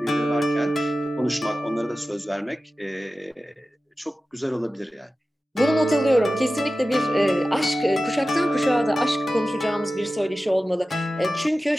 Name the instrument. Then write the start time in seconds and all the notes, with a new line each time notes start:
guzheng
Already playing: E5
0.07 D3 D5
0.42 D5
0.76 E5
1.42 D5
5.57 A2 A4
5.91 E5
6.25 D5
6.58 E5
6.92 D3 D5
7.28 E5
7.62 F#5
7.96 E5
8.27 D3 D5
8.63 E5
8.96 D5
9.27 B4
9.60 A4
10.90 E3 E5
11.24 D5